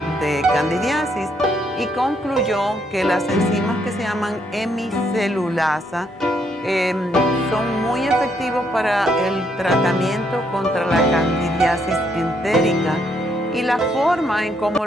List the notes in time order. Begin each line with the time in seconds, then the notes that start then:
Already playing: E2 D3 G3 D4 G4 B4 E5
0.44 F#5
0.48 B4 D5
1.40 G4 D5
1.44 F#4
2.36 C5
3.00 D4 F4 B4
3.29 G2 F3
3.35 G#3
3.40 B3
4.92 G3 B3
6.20 D4 F4 B4
7.14 C2 C3 E3 B3 G4 B4 D5
8.11 B4 F#5
9.06 G4 B4 E5
9.67 C3 D3 G3 E5
9.72 G4 B4
10.64 D5
10.91 D2 A2
10.95 E3 D4 A4 C5 E5
10.99 C4 F#4
11.60 F#5
11.91 E5
12.53 A2 D3 F#3 A3 E4 F#4 C5
13.79 A4 C5 E5